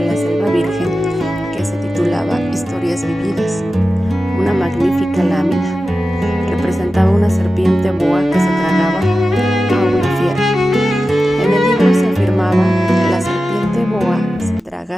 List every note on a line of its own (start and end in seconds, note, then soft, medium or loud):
0.00 1.53 A2 soft
0.00 0.33 C#4 soft
0.00 0.48 D4 medium
0.10 0.69 A3 soft
0.47 1.06 C#4 soft
0.47 0.70 E4 medium
0.68 0.86 G#4 medium
0.84 1.43 E3 soft
0.84 1.24 F#4 medium
1.21 1.57 C#4 soft
1.21 1.60 E4 medium
1.58 2.62 G#2 medium
1.58 2.66 D4 medium
1.95 2.29 E3 soft
2.31 2.62 E3 soft
2.31 2.62 B3 soft
2.66 3.70 A2 medium
2.66 3.39 C#4 medium
3.02 3.36 E3 soft
3.37 3.69 E3 soft
3.37 3.77 G#3 medium
3.37 3.70 A3 soft
3.73 5.82 F#2 medium
3.73 4.12 A3 medium
4.10 4.83 B3 medium
4.10 4.66 C#4 soft
4.47 5.01 C#3 soft
4.80 5.36 C#4 soft
4.80 5.17 C#4 medium
5.16 5.72 F#3 soft
5.16 5.53 D4 medium
5.51 5.87 C#4 medium
5.85 6.90 F2 medium
5.85 6.92 B3 medium
6.22 6.57 G#3 soft
6.58 6.90 G#3 soft
6.58 6.90 C#4 soft
6.93 7.96 F#2 medium
6.93 7.62 A3 medium
7.29 7.64 F#3 soft
7.65 7.96 F#3 soft
7.65 7.96 C#4 medium
7.97 8.99 D3 medium
7.97 8.34 D4 medium
8.32 8.67 F#3 medium
8.32 9.02 E4 medium
8.69 8.99 F#3 medium
8.69 8.99 D4 medium
9.01 10.00 G#2 medium
9.01 9.35 F#4 medium
9.33 9.68 B3 medium
9.33 9.70 G#4 medium
9.68 10.00 B3 medium
9.68 10.00 D4 medium
9.68 10.04 F#4 medium
10.03 11.06 C#3 medium
10.03 10.37 F4 medium
10.37 10.73 G#3 medium
10.37 10.55 G#4 loud
10.56 10.74 F#4 medium
10.72 11.06 G#3 medium
10.72 11.06 B3 medium
10.72 10.92 A4 medium
10.91 11.09 G#4 medium
11.09 11.80 D3 medium
11.09 11.47 A4 medium
11.44 11.79 F#3 soft
11.44 11.81 B4 loud
11.80 12.12 F#3 medium
11.80 12.12 A3 medium
11.80 12.18 C#4 medium
12.15 13.21 G#2 medium
12.15 12.54 D4 medium
12.52 12.87 F#3 medium
12.52 13.23 E4 loud
12.88 13.21 F#3 soft
12.88 13.21 B3 medium
13.24 14.36 C#3 medium
13.24 13.63 F4 medium
13.61 13.99 F3 soft
13.61 14.40 G#3 medium
14.01 14.35 F3 soft
14.01 14.35 B3 medium
14.38 14.60 F#2 medium
14.38 14.60 A3 medium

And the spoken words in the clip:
la selva virgen que se titulaba Historias vividas, una magnífica lámina representaba una serpiente boa que se tragaba a una fiera. En el libro se afirmaba, la serpiente boa se traga